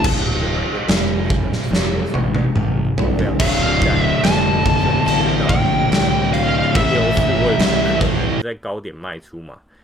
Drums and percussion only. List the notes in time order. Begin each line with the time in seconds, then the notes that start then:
0.04 kick, crash
0.88 snare, crash
1.30 kick
1.53 snare
1.73 snare
2.14 high tom
2.35 high tom
2.56 mid tom
2.98 floor tom
3.19 floor tom
3.40 kick, crash
3.82 kick, crash
4.24 snare, crash
4.66 kick, crash
5.08 crash
5.49 kick, crash
5.92 snare, crash
6.34 crash
6.75 kick, crash
7.17 kick, crash
7.59 snare, crash
8.01 kick, crash